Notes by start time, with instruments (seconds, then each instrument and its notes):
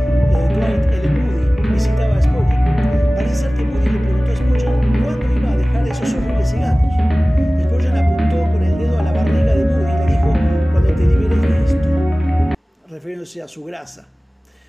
Already playing: analog synth pad B2 B3 D4 A4, soft synth lead D5
0.08 analog synth bass B1, synth arpeggio sound D4, closed hi-hat
0.13 closed hi-hat
0.17 closed hi-hat
0.23 synth arpeggio sound A4, kick, closed hi-hat
0.35 synth arpeggio sound D4, closed hi-hat, cowbell
0.50 synth arpeggio sound G#4, finger snap, snare, closed hi-hat
0.58 synth arpeggio sound A4, finger snap, snare, closed hi-hat
0.62 soft synth lead C#5
0.67 finger snap
0.77 synth arpeggio sound D4, kick, closed hi-hat
0.89 analog synth bass B1, finger snap, closed hi-hat
1.04 synth arpeggio sound D4, snare
1.16 synth arpeggio sound D4, soft synth lead B4, finger snap, closed hi-hat
1.31 closed hi-hat
1.43 synth arpeggio sound D4, kick, closed hi-hat, shaker
1.58 analog synth bass B1, synth arpeggio sound G#4, finger snap, kick
1.64 snare
1.70 synth arpeggio sound A4, soft synth lead E5, closed hi-hat
1.85 synth arpeggio sound A4, finger snap, closed hi-hat
1.97 synth arpeggio sound D5
2.12 kick, closed hi-hat
2.24 analog synth bass B1, synth arpeggio sound D4, soft synth lead F#5, finger snap, closed hi-hat
2.39 synth arpeggio sound A4, kick, closed hi-hat
2.51 synth arpeggio sound D4, finger snap, closed hi-hat
2.66 synth arpeggio sound G#4, snare, closed hi-hat
2.78 synth arpeggio sound A4, soft synth lead D5, snare, closed hi-hat
2.93 synth arpeggio sound D4, finger snap, kick
3.05 analog synth bass B1, closed hi-hat
3.15 analog synth pad B4
3.20 synth arpeggio sound D4, finger snap, snare, closed hi-hat
3.32 synth arpeggio sound D4, soft synth lead C#5, closed hi-hat
3.47 closed hi-hat
3.59 synth arpeggio sound D4, finger snap, closed hi-hat
3.63 closed hi-hat
3.67 closed hi-hat
3.70 closed hi-hat
3.74 analog synth bass B1, synth arpeggio sound G#4, closed hi-hat
3.77 closed hi-hat
3.80 closed hi-hat
3.83 synth arpeggio sound A4, finger snap, snare, closed hi-hat
4.01 synth arpeggio sound A4, closed hi-hat
4.13 synth arpeggio sound D5, closed hi-hat
4.28 finger snap, closed hi-hat, shaker
4.31 finger snap
4.36 finger snap
4.40 analog synth bass B1, synth arpeggio sound D4, soft synth lead B4, finger snap, closed hi-hat
4.45 finger snap
4.49 finger snap
4.55 synth arpeggio sound A4, finger snap, closed hi-hat
4.58 closed hi-hat
4.63 closed hi-hat
4.67 synth arpeggio sound D4, closed hi-hat, cowbell
4.76 closed hi-hat
4.82 synth arpeggio sound G#4, snare, closed hi-hat
4.94 synth arpeggio sound A4, finger snap, snare, closed hi-hat
5.09 synth arpeggio sound D4, closed hi-hat
5.21 analog synth bass B1, finger snap, closed hi-hat
5.36 synth arpeggio sound D4, snare, closed hi-hat
5.48 synth arpeggio sound D4, closed hi-hat
5.64 finger snap, closed hi-hat
5.65 finger snap
5.69 finger snap
5.72 finger snap, closed hi-hat
5.74 synth arpeggio sound D4, finger snap, closed hi-hat
5.90 synth arpeggio sound D5, finger snap, closed hi-hat, cowbell
6.02 synth arpeggio sound C#4, soft synth lead E5, snare, closed hi-hat
6.17 analog synth bass F#1, synth arpeggio sound A4, closed hi-hat
6.29 analog synth bass B1, synth arpeggio sound D5, finger snap, closed hi-hat
6.45 closed hi-hat
6.56 analog synth bass D#2, analog synth pad F#3, synth arpeggio sound D#4, soft synth lead F#5, closed hi-hat
6.72 kick, closed hi-hat
6.83 synth arpeggio sound C#4, closed hi-hat
6.88 analog synth pad C#4
6.98 synth arpeggio sound A#4, snare, closed hi-hat
7.10 synth arpeggio sound D#4, soft synth lead D#5, snare, closed hi-hat
7.26 analog synth pad D#4, kick, closed hi-hat
7.37 analog synth bass D#2, synth arpeggio sound C#4, finger snap, closed hi-hat
7.53 analog synth pad F#4, closed hi-hat
7.64 synth arpeggio sound F#4, soft synth lead C#5, closed hi-hat
7.79 synth arpeggio sound D#5, finger snap, closed hi-hat
7.91 synth arpeggio sound C#4, soft synth lead F5, closed hi-hat
8.07 analog synth bass D#2, synth arpeggio sound G#4, closed hi-hat
8.18 synth arpeggio sound D#4, snare, closed hi-hat
8.34 synth arpeggio sound F4, closed hi-hat
8.45 synth arpeggio sound F#4, soft synth lead D#5, closed hi-hat
8.61 synth arpeggio sound A#4, closed hi-hat, shaker
8.72 analog synth bass D#2, synth arpeggio sound D#4, closed hi-hat
8.88 closed hi-hat
8.99 synth arpeggio sound C#4, closed hi-hat, cowbell
9.15 synth arpeggio sound A#4, snare, closed hi-hat
9.26 synth arpeggio sound D#4, soft synth lead C#5, snare, closed hi-hat
9.42 kick, closed hi-hat
9.54 analog synth bass D#2, synth arpeggio sound C#4
9.69 closed hi-hat
9.80 synth arpeggio sound F#4, soft synth lead F5, closed hi-hat
9.96 synth arpeggio sound D#5, closed hi-hat
10.08 synth arpeggio sound C#4, finger snap, kick, closed hi-hat, shaker
10.23 analog synth bass D#2, synth arpeggio sound G#4, kick, closed hi-hat, cowbell
10.34 synth arpeggio sound D#4, soft synth lead C5, snare, closed hi-hat
10.50 synth arpeggio sound F4, closed hi-hat
10.62 synth arpeggio sound F#4, closed hi-hat
10.77 synth arpeggio sound A#4, kick, closed hi-hat
10.88 analog synth bass D#2, synth arpeggio sound D#4, soft synth lead A#4, finger snap, closed hi-hat
11.04 kick, closed hi-hat
11.16 synth arpeggio sound C#4, closed hi-hat
11.31 synth arpeggio sound A#4, snare, closed hi-hat
11.43 synth arpeggio sound D#4, soft synth lead C#5, snare, closed hi-hat
11.58 kick, closed hi-hat
11.70 analog synth bass D#2, synth arpeggio sound C#4, finger snap, closed hi-hat
11.85 closed hi-hat
11.97 synth arpeggio sound F#4, soft synth lead F#5, closed hi-hat
12.12 synth arpeggio sound D#5, finger snap, closed hi-hat
12.20 synth arpeggio sound C#4, finger snap, closed hi-hat
12.29 finger snap
12.39 analog synth bass D#2, synth arpeggio sound G#4, closed hi-hat
12.51 synth arpeggio sound D#4, soft synth lead F5, snare, closed hi-hat